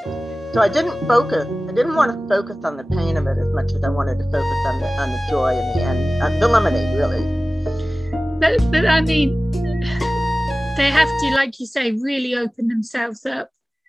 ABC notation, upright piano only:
X:1
M:6/8
L:1/8
Q:3/8=42
K:Gblyd
V:1 name="Upright piano"
E,, B,, E, G, B,2 | G, B D B d B | F, E C E [=Ae] [Ef] | B, B F B d B |]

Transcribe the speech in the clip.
so I didn't focus. I didn't want to focus on the pain of it as much as I wanted to focus on the on the joy in the end, uh, the lemonade, really. But but I mean, they have to, like you say, really open themselves up.